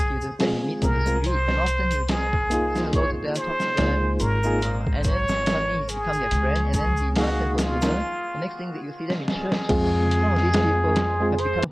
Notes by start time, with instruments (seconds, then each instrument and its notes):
Already playing: muted trumpet G#4
0.21 shaker
0.39 reed electric piano G#3 C4 F4 G#4, snare, open hi-hat, shaker
0.82 upright bass C2, muted trumpet A#4, kick, closed hi-hat, shaker
1.06 reed electric piano G#3 C4 F4 A#4, triangle, shaker
1.24 muted trumpet C5, closed hi-hat, shaker
1.49 snare
1.66 closed hi-hat, shaker
1.91 closed hi-hat, triangle, shaker
2.08 muted trumpet G#4, snare, closed hi-hat, shaker
2.33 kick
2.50 reed electric piano A#3 D#4 F4, closed hi-hat, shaker
2.54 reed electric piano G#4
2.75 snare, shaker
2.93 muted trumpet C#5, kick, closed hi-hat, shaker
3.35 muted trumpet C5, closed hi-hat, shaker
3.60 snare, shaker
3.77 upright bass C#2, reed electric piano A#3 D#4 F4 G#4, snare, closed hi-hat, shaker
4.20 upright bass G#1, muted trumpet A#4, closed hi-hat, shaker
4.43 reed electric piano A#3 D#4 F4 G#4, triangle, shaker
4.62 closed hi-hat, shaker
4.87 kick
5.04 muted trumpet C#5, kick, closed hi-hat, shaker
5.28 snare, triangle, shaker
5.46 snare, closed hi-hat, shaker
5.89 muted trumpet G#4, closed hi-hat, shaker
6.13 shaker
6.31 upright bass C#2, closed hi-hat, shaker
6.55 closed hi-hat
6.74 muted trumpet G#4, kick, closed hi-hat, shaker
6.97 shaker
7.16 reed electric piano A#3 D#4 G#4 F5, muted trumpet F#4, snare, open hi-hat, shaker
7.58 muted trumpet F4, snare, closed hi-hat, shaker
7.82 reed electric piano A#3 D#4 F4 A#4, snare, closed hi-hat, triangle, shaker
9.10 snare
9.28 muted trumpet G#4, snare
9.52 snare
9.68 upright bass F2, reed electric piano G#3 C4 F4 G#4, ambient pad G#4 F5 C6, kick, closed hi-hat, crash
10.11 closed hi-hat
10.36 snare
10.54 reed electric piano G#3 C4 F4 G#4, snare, closed hi-hat
10.96 snare, closed hi-hat
11.20 reed electric piano G#3 C4 F4 G#4
11.39 muted trumpet C5, closed hi-hat